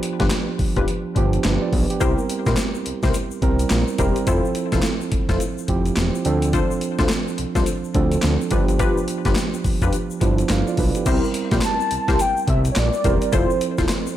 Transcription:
Already playing: F3 B3 D4 G4
0.03 closed hi-hat
0.20 G1 D4 F4 G4 B4, kick, snare, closed hi-hat
0.30 snare, clap, closed hi-hat
0.59 F1, kick, open hi-hat
0.76 F1 D4 F4 G4 B4, kick, closed hi-hat
0.88 closed hi-hat
1.16 G1 F3 B3 D4 G4, kick, closed hi-hat
1.33 closed hi-hat
1.44 G1 D4 B4, snare, clap, closed hi-hat
1.62 F4 D5
1.73 B1, kick, open hi-hat
1.90 B3 G4, closed hi-hat
2.00 C2 G3 C4 E4 G4 A#4 C5, kick, closed hi-hat, shaker
2.18 shaker
2.30 closed hi-hat, shaker
2.46 A#1 E4 G4 A#4 C5, kick, snare, closed hi-hat, shaker
2.57 snare, clap, closed hi-hat, shaker
2.74 shaker
2.86 C2, closed hi-hat
3.03 C2 E4 G4 A#4 C5, kick, snare, closed hi-hat, shaker
3.14 closed hi-hat, shaker
3.31 shaker
3.42 C2 G3 C4 E4 A#4, kick, closed hi-hat
3.59 closed hi-hat, shaker
3.70 A#1, snare, clap, closed hi-hat, shaker
3.88 shaker
3.98 E1 G3 C4 E4 G4 A#4 C5, kick, closed hi-hat, shaker
4.16 closed hi-hat, shaker
4.27 F1 F3 C4 E4 F4 A4 C5, kick, closed hi-hat, shaker
4.45 shaker
4.55 closed hi-hat, shaker
4.72 E1 E4 F4 A4 C5, kick, snare, closed hi-hat, shaker
4.82 snare, clap, closed hi-hat, shaker
5.01 shaker
5.12 F1, kick, closed hi-hat
5.29 F1 E4 F4 A4 C5, kick, snare, closed hi-hat, shaker
5.40 closed hi-hat, shaker
5.58 shaker
5.68 F1 F3 C4 E4 G4, kick, closed hi-hat
5.86 closed hi-hat, shaker
5.96 E1, snare, clap, closed hi-hat, shaker
6.15 shaker
6.25 D2 F3 C4 D4 A4, closed hi-hat, shaker
6.42 closed hi-hat, shaker
6.53 D4 F4 A4 C5, kick, closed hi-hat, shaker
6.71 shaker
6.81 closed hi-hat, shaker
6.99 D2 D4 F4 A4 C5, kick, snare, closed hi-hat, shaker
7.09 snare, clap, closed hi-hat, shaker
7.28 shaker
7.38 C2, closed hi-hat
7.55 C2 D4 F4 A4 C5, kick, snare, closed hi-hat, shaker
7.66 closed hi-hat, shaker
7.84 shaker
7.94 D2 F3 C4 D4 A4, kick, closed hi-hat
8.12 closed hi-hat, shaker
8.22 D2, snare, clap, closed hi-hat, shaker
8.41 shaker
8.51 G1 F3 B3 D4 F4 G4 B4, kick, closed hi-hat, shaker
8.68 closed hi-hat, shaker
8.79 D4 F4 G4 B4, kick, closed hi-hat, shaker
8.98 shaker
9.08 closed hi-hat, shaker
9.25 G1 D4 F4 G4 B4, kick, snare, closed hi-hat, shaker
9.35 snare, clap, closed hi-hat, shaker
9.54 shaker
9.64 F1, kick, open hi-hat, shaker
9.82 F1 D4 F4 G4 B4, kick, closed hi-hat, shaker
9.93 closed hi-hat, shaker
10.11 shaker
10.21 G1 F3 B3 D4 E4, kick, closed hi-hat, shaker
10.38 closed hi-hat, shaker
10.49 G1 A4 F5, snare, clap, closed hi-hat, shaker
10.67 F4 D5, shaker
10.77 B1 D4 B4, kick, open hi-hat, shaker
10.95 B3 G4, closed hi-hat, shaker
11.06 C2 G3 C4 E4 G4 A#4 C5, kick, closed hi-hat, crash, shaker
11.24 shaker
11.34 closed hi-hat, shaker
11.51 A#1 E4 G4 A#4 C5, kick, snare, closed hi-hat, shaker
11.61 A5, snare, clap, closed hi-hat, shaker
11.80 shaker
11.91 C2, closed hi-hat, shaker
12.08 C2 E4 G4 A#4 C5, kick, snare, closed hi-hat, shaker
12.19 G5, closed hi-hat, shaker
12.37 shaker
12.48 C2 E5, kick, closed hi-hat
12.65 closed hi-hat, shaker
12.72 C#5, clap
12.76 A#1 D5, snare, closed hi-hat, shaker
12.93 shaker
13.04 E1 G3 C4 E4 G4 A#4 C5, kick, closed hi-hat, shaker
13.22 closed hi-hat, shaker
13.32 F1 F3 C4 E4 F4 A4 C5, kick, closed hi-hat, shaker
13.50 shaker
13.61 closed hi-hat, shaker
13.78 E1 E4 F4 A4 C5, kick, snare, closed hi-hat, shaker
13.89 snare, clap, closed hi-hat, shaker
14.07 shaker

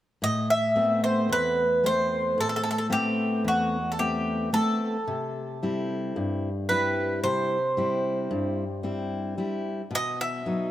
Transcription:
0.22 A2 D#5
0.50 E5
0.76 A3 B3 C4
1.04 C5
1.29 E2 B4
1.84 A3 C4 C5
2.38 A2 A4
2.49 A4
2.56 A4
2.63 A4
2.71 A4
2.78 A4
2.90 A3 B3 C4 G4
3.44 E2 F#4
3.92 A4
3.99 A3 B3 C4 G4
4.53 A3 B3 C4 A4
5.07 C3
5.63 G3 C4 E4
6.16 G2
6.69 G3 C4 E4 B4
7.23 C3 C5
7.77 G3 C4 E4
8.31 G2
8.83 G3 C4 E4
9.38 G3 C4 E4
9.91 B2
9.95 D#5
10.21 E5
10.46 F#3 B3 D#4

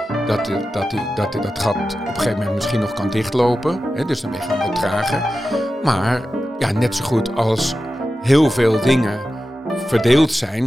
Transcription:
0.00 E5
0.09 A#1 D3
0.14 D5
0.38 E5
0.52 G#3 A#3 D4 F5
0.81 G5
0.93 F1
0.97 G#5
1.24 C5
1.34 G#3 A#3 D4 F5
1.63 G#5
1.75 D#2 G3
1.79 G5
2.06 F5
2.17 G3 D4 D#4 D#5
2.47 C#5
2.60 A#1 D5
3.01 G3 D4 D#4
3.42 C2 C3
3.83 A#3 C4 D#4
4.25 F2
4.40 F5
4.50 D#5
4.61 G5
4.67 F3 A3 D#4
4.73 A5
4.83 C5
4.92 D#5
5.02 G5
5.09 A#1 G#5
5.25 G5
5.34 F5
5.45 D#5
5.50 G#3 A#3 C#4 C#5
5.92 F1
6.33 G#3 A#3 C#4
6.76 G2
7.16 G3 A#3 F4
7.58 C2 E3
7.99 A#3 C4 E4
8.41 F2
8.45 C5
8.74 D5
8.82 F3 G3 A3 E4
8.89 C5
9.25 C2
9.65 F3 G3 A3 E4
9.70 D5
9.98 E5
10.08 E2
10.12 D5

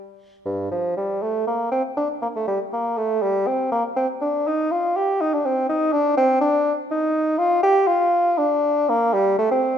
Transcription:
0.45 G2
0.72 F3
0.97 G3
1.22 A3
1.47 A#3
1.72 C4
1.97 D4
2.22 A#3
2.36 A3
2.48 G3
2.73 A#3
2.98 A3
3.22 G3
3.47 C4
3.72 A#3
3.96 C4
4.21 D4
4.47 D#4
4.71 F4
4.96 G4
5.21 D#4
5.34 D4
5.45 C4
5.69 D#4
5.93 D4
6.17 C4
6.41 D4
6.91 D#4
7.38 F4
7.63 G4
7.87 F4
8.38 D4
8.89 A#3
9.14 G3
9.39 A3
9.51 C4

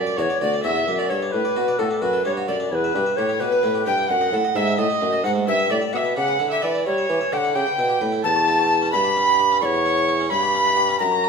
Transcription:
Already playing: F#2 D5
0.07 D5
0.17 E2 F#4 C#5 D5
0.22 C#5
0.30 D5
0.41 D2 F#4 D5
0.53 D4
0.63 E2 F#4 E5
0.76 A4
0.87 F#2 D4
0.98 F#4 D5
1.10 G2 A4 C#5
1.22 D4
1.32 A2 B4
1.45 D5
1.56 B2 F#4
1.68 D5
1.79 A2 F#4 A4
1.91 D4
2.02 F#2 F#4 B4
2.13 A4
2.25 G2 D4 C#5
2.37 F#4
2.48 F#2 A4 D5
2.60 D4
2.71 E2 B4 C#5
2.75 B4
2.84 E5
2.94 G2 G4
3.06 E5
3.17 A2 G4 C#5
3.29 E4
3.40 B2 G4 B4
3.52 B4
3.63 A2 E4
3.75 G4
3.86 G2 B4 G5
3.98 E4
4.08 F#2 F#5
4.21 D#5
4.32 A2 A4
4.44 D#5
4.55 G#2 A4 E5
4.67 D#4
4.78 A2 A4 D#5
4.90 D#4
5.01 F#2 A3
5.13 A4
5.24 G#2 D#4 F#5
5.35 A3
5.47 G2 E5
5.59 E5
5.70 A2 G4 D5
5.81 E5
5.93 B2 G4 E5 F#5
5.98 E5
6.05 E4
6.17 C#3 G4 F#5
6.28 B4
6.39 D3 E4
6.50 G4 E5
6.62 E3 B4 D5
6.75 E4
6.86 G3 C#5
6.98 E5
7.09 E3 G4
7.21 E5
7.32 D3 G4 F#5 G5
7.37 F#5
7.44 E4
7.55 C#3 G4 G5
7.67 B4
7.78 B2 E4
7.89 G4
8.01 A2 B4
8.12 E4
8.24 E2 A5
8.36 C#5
8.48 E4
8.59 C#5
8.71 E4
8.82 C#4
8.91 G2 E4 B5
9.04 G4
9.17 C#4
9.28 E4
9.39 G4
9.52 C#4
9.61 E2 C#5 D5 C#6
9.75 C#5
9.86 E4
9.98 C#5
10.08 E4
10.20 C#4
10.30 G2 E4 B5
10.43 G4
10.54 C#4
10.66 E4
10.77 G4
10.89 C#4
11.00 F#2 A#5
11.12 C#5
11.24 F#4

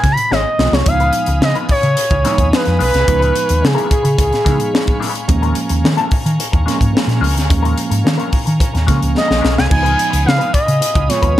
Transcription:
Already playing: G#5
0.04 C#3, muted clean electric guitar stroke, kick, snare, closed hi-hat
0.12 B5
0.17 muted clean electric guitar stroke, closed hi-hat
0.31 G#1 G#3 D#4 F4 C#5 D#5, snare
0.59 B1 F3 G#3 B3 F4, muted clean electric guitar stroke, snare
0.72 C2 G#3 D#4 F4 C#5, snare
0.86 C#2 F3 G#3 B3 D#4 F5 G#5 B5 D#6, muted clean electric guitar stroke, kick, closed hi-hat
1.00 G#3 D#4 F4 B4, closed hi-hat
1.13 closed hi-hat
1.26 C#2, muted clean electric guitar stroke, closed hi-hat
1.41 C#3 D#5, muted clean electric guitar stroke, snare
1.55 G#3 D#4 F4 B4, closed hi-hat
1.69 C#5, muted clean electric guitar stroke, muted fingered electric bass stroke, kick, open hi-hat
1.83 C#3, muted clean electric guitar stroke, closed hi-hat
1.97 muted clean electric guitar stroke, closed hi-hat
2.10 C#2, muted clean electric guitar stroke, kick, closed hi-hat
2.24 F3 G#3 B3 D#4 F4 B4, snare, closed hi-hat
2.38 D#2, muted clean electric guitar stroke, kick, closed hi-hat
2.52 B4, muted clean electric guitar stroke, snare
2.65 F2, muted clean electric guitar stroke, snare, closed hi-hat
2.79 B1 G#3 D#4 F4 B4, open hi-hat
2.93 C2, muted clean electric guitar stroke, snare, closed hi-hat
3.06 C#2 F3 G#3 B3 D#4 C#6, muted clean electric guitar stroke, kick, closed hi-hat
3.20 G#3 D#4 F4 B4, closed hi-hat
3.34 muted clean electric guitar stroke, closed hi-hat
3.47 D#2, muted clean electric guitar stroke, closed hi-hat
3.61 C#3 G#4, muted clean electric guitar stroke, snare
3.75 G#3 D#4 F4 B4, closed hi-hat
3.89 G#4, muted clean electric guitar stroke, muted fingered electric bass stroke, kick, closed hi-hat
4.03 C#3, muted clean electric guitar stroke, closed hi-hat
4.17 C#2 G#4, muted clean electric guitar stroke, kick, closed hi-hat
4.31 muted clean electric guitar stroke, snare, closed hi-hat
4.44 C#3 F3 G#3 B3 D#4 F4 B4, kick, snare, closed hi-hat
4.59 muted clean electric guitar stroke, closed hi-hat
4.73 muted clean electric guitar stroke, snare
4.86 muted clean electric guitar stroke, kick, closed hi-hat
5.00 G#3 D#4 F4 B4, snare, open hi-hat
5.14 muted clean electric guitar stroke, closed hi-hat
5.28 D#2 F3 G#3 A#3 C#4 G#5 A#5, muted clean electric guitar stroke, kick, closed hi-hat
5.42 G#3 C#4 F4 A#4, closed hi-hat
5.55 muted clean electric guitar stroke, closed hi-hat
5.69 D#2, muted clean electric guitar stroke, closed hi-hat
5.84 D#3, muted clean electric guitar stroke, snare
5.97 G#3 C#4 F4 A#4, closed hi-hat
6.11 muted clean electric guitar stroke, muted fingered electric bass stroke, kick, open hi-hat
6.26 D#3, muted clean electric guitar stroke, closed hi-hat
6.39 muted clean electric guitar stroke, closed hi-hat
6.52 D#2, muted clean electric guitar stroke, kick, closed hi-hat
6.66 F3 G#3 A#3 C#4 F4 A#4, snare, closed hi-hat
6.80 G#2, muted clean electric guitar stroke, kick, closed hi-hat
6.93 muted clean electric guitar stroke, snare
7.07 A#2, muted clean electric guitar stroke, snare, closed hi-hat
7.21 C#2 G#3 C#4 F4 A#4, open hi-hat
7.36 D2, muted clean electric guitar stroke, snare, closed hi-hat
7.49 D#2 F3 G#3 A#3 C#4, muted clean electric guitar stroke, kick, closed hi-hat
7.63 G#3 C#4 F4 A#4, closed hi-hat
7.77 muted clean electric guitar stroke, closed hi-hat
7.90 G#2, muted clean electric guitar stroke, closed hi-hat
8.04 D#3, muted clean electric guitar stroke, snare
8.18 G#3 C#4 F4 A#4, closed hi-hat
8.32 muted clean electric guitar stroke, muted fingered electric bass stroke, kick, open hi-hat
8.46 D#3, muted clean electric guitar stroke, closed hi-hat
8.60 muted clean electric guitar stroke, kick, closed hi-hat
8.74 D#2, muted clean electric guitar stroke, snare, closed hi-hat
8.87 C#3 F3 G#3 A#3 C#4 F4 A#4, kick, snare, closed hi-hat
9.01 C#2, muted clean electric guitar stroke, closed hi-hat
9.14 D#5, muted clean electric guitar stroke, snare
9.28 A#1, muted clean electric guitar stroke, snare
9.41 B1 G#3 C#4 F4 A#4, snare
9.56 C2 G#5, muted clean electric guitar stroke, snare
9.69 C#2 F3 G#3 B3 D#4 G#5 B5 D#6, muted clean electric guitar stroke, kick, crash
9.83 G#3 D#4 F4 B4, closed hi-hat
9.97 muted clean electric guitar stroke, closed hi-hat
10.10 C#2, muted clean electric guitar stroke, closed hi-hat
10.25 C#3 F5, muted clean electric guitar stroke, snare
10.38 G#3 D#4 F4 B4, closed hi-hat
10.52 D#5, muted clean electric guitar stroke, muted fingered electric bass stroke, kick, closed hi-hat
10.66 C#3, muted clean electric guitar stroke, closed hi-hat
10.81 muted clean electric guitar stroke, closed hi-hat
10.94 C#2, muted clean electric guitar stroke, kick, closed hi-hat
11.09 F3 G#3 B3 F4 C#5, snare, closed hi-hat
11.22 D#2 G#3 D#4 F4 B4, kick, closed hi-hat
11.36 muted clean electric guitar stroke

